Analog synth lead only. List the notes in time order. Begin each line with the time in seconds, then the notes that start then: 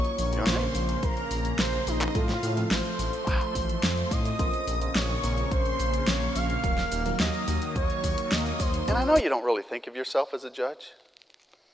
Already playing: C#5
0.47 C5
1.03 A#4
1.59 C5
1.87 D#4
2.15 F4
2.72 C5
4.12 D#5
4.96 C#5
5.52 C5
6.08 C#5
6.35 F5
7.20 D#5
7.76 C#5
8.32 D#5
8.60 C5